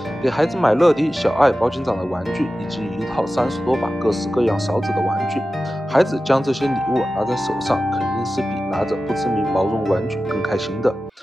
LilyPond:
<<
  \new Staff \with { instrumentName = "Harp" } { \time 3/4 \key g \major \tempo 4 = 82 <c'' d''>8 f''8 e''8 d''4. | bes'4 bes'8 c''8 d''4 | \key d \dorian ees''8 g''8 f''8 ees''4. | g''8 bes''8 a''8 g''8 c''8 d''8 |
e''8 g''8 f''8 e''8 d''4 | }
  \new Staff \with { instrumentName = "Harp" } { \time 3/4 \key g \major bes,,8 bes8 <c' f'>8 f,8 <c' f'>8 bes8 | bes,,8 g8 <d' f'>8 f,8 <d' f'>8 g8 | \key d \dorian aes,8 aes8 <c' g'>8 ees8 <c' g'>8 aes8 | c,8 g8 <d' f'>8 g,8 <d' f'>8 g8 |
d,8 g8 <c' f'>8 a,8 <c' f'>8 g8 | }
>>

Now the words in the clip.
给孩子买乐迪、小爱、包警长的玩具，以及一套三十多把各式各样勺子的玩具。孩子将这些礼物拿在手上，肯定是比拿着不知名毛绒玩具更开心的。